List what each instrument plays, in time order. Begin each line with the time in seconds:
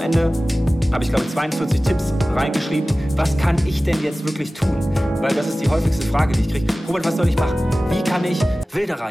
Already playing: tine electric piano E3 G#3 B3 C#4
0.12 fingered electric bass A1, kick, closed hi-hat, shaker
0.34 shaker
0.49 closed hi-hat, shaker
0.67 kick, shaker
0.82 kick, closed hi-hat
1.02 shaker
1.17 snare, closed hi-hat, shaker
1.36 shaker
1.51 tine electric piano E3 G#3 B3 C#4, closed hi-hat, shaker
1.71 kick, shaker
1.86 fingered electric bass G#1, tine electric piano D#3 F#3 G#3 C#4, kick, closed hi-hat, shaker
2.06 shaker
2.20 tine electric piano D#3 F#3 G#3 C#4, kick, closed hi-hat
2.40 shaker
2.54 snare, closed hi-hat, shaker
2.74 shaker
2.88 fingered electric bass C#2, kick, closed hi-hat, shaker
3.10 shaker
3.25 closed hi-hat, shaker
3.43 kick, shaker
3.58 kick, closed hi-hat
3.78 shaker
3.93 snare, closed hi-hat, shaker
4.12 shaker
4.27 closed hi-hat, shaker
4.47 shaker
4.61 fingered electric bass F#1, tine electric piano E3 G#3 A3 C#4, kick, closed hi-hat, shaker
4.81 shaker
4.95 tine electric piano E3 G#3 A3 C#4, kick, closed hi-hat, shaker
5.16 shaker
5.30 snare, closed hi-hat, shaker
5.50 shaker
5.64 fingered electric bass A1, kick, open hi-hat, shaker
5.85 kick, shaker
6.01 closed hi-hat, shaker
6.19 kick, shaker
6.34 kick, closed hi-hat, shaker
6.54 shaker
6.69 snare, closed hi-hat, shaker
6.88 shaker
7.04 tine electric piano E3 G#3 A3 C#4, closed hi-hat, shaker
7.23 kick, shaker
7.37 fingered electric bass E1, tine electric piano F#3 G#3 B3 D#4, upright piano B4, kick, closed hi-hat, shaker
7.57 shaker
7.71 tine electric piano D#3 F#3 G#3 B3, kick, closed hi-hat, shaker
7.91 upright piano C#5, shaker
8.06 snare, closed hi-hat, shaker
8.26 shaker
8.40 fingered electric bass G#1, upright piano D#5, kick, closed hi-hat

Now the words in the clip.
Ende habe ich, glaube ich, 42 Tipps reingeschrieben. Was kann ich denn jetzt wirklich tun? Weil das ist die häufigste Frage, die ich kriege. Robert, was soll ich machen? Wie kann ich Wilderer